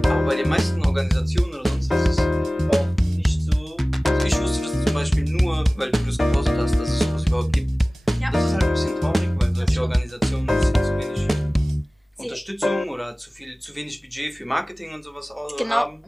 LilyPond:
<<
  \new Staff \with { instrumentName = "Grand piano" } { \time 4/4 \key c \minor \tempo 4 = 112 <g ees' f' c''>4~ <g ees' f' c''>16 r2 r16 <g ees' f' c''>8 | <g ees' f' c''>4~ <g ees' f' c''>16 r2 r16 <g ees' f' c''>8 | <bes ees' f' d''>4~ <bes ees' f' d''>16 r2 r16 <bes ees' f' d''>8 | <bes ees' f' d''>4~ <bes ees' f' d''>16 r2 r16 <bes ees' f' d''>8 |
<g ees' f' c''>4~ <g ees' f' c''>16 r2 r16 <g ees' f' c''>8 | <g d' f' c''>4~ <g d' f' c''>16 r2 r16 <g d' f' c''>8 | }
  \new Staff \with { instrumentName = "Fingered electric bass" } { \clef bass \time 4/4 \key c \minor ees,8 r16 ees,16 f,8 f,8 ees,8 r8 c,8 e,8 | ees,8 r16 ees,16 f,8 f,8 ees,8 r8 c,8 des,8 | c,8 r16 c,16 ees,8 ees,8 c,8 r8 bes,,8 des,8 | c,8 r16 c,16 ees,8 ees,8 c,8 r8 bes,,8 e,8 |
ees,8 r16 ees,16 f,8 f,8 ees,8 r8 c,8 aes,,8 | g,,8 r16 g,,16 d,8 d,8 r2 | }
  \new DrumStaff \with { instrumentName = "Drums" } \drummode { \time 4/4 <hh bd>8 hh16 hh16 <hc sn>16 hh16 <hh bd>16 hh16 <hh bd>8 <hh bd>16 hh16 <hc sn>8 hho16 <hh bd>16 | <hh bd>16 hh16 hh16 hh16 <hc sn>8 <hho bd>16 hh16 <hh bd>16 hh16 <hh bd>16 hh16 hc16 hc16 hc16 hc16 | <hh bd>8 hh16 hh16 <hc sn>16 hh16 <hh bd>16 hh16 <hh bd>16 hh16 <hh bd>16 hh16 <hc sn>16 hh16 hho16 <hh bd>16 | <hh bd>16 hh16 <hh bd>16 hh16 <hc sn>8 <hh bd>16 hh16 <hh bd>16 hh16 <hh bd>16 hh16 <hc sn>8 hho16 hh16 |
<hh bd>8 hh16 hh16 <hc sn>8 <hh bd>16 hh16 <hh bd>8 <hh bd>16 hh16 <hc sn>16 hh16 hho16 <hh bd>16 | <hh bd>8 hh16 hh16 <hc sn>8 <hho bd>16 hh16 r4 r4 | }
>>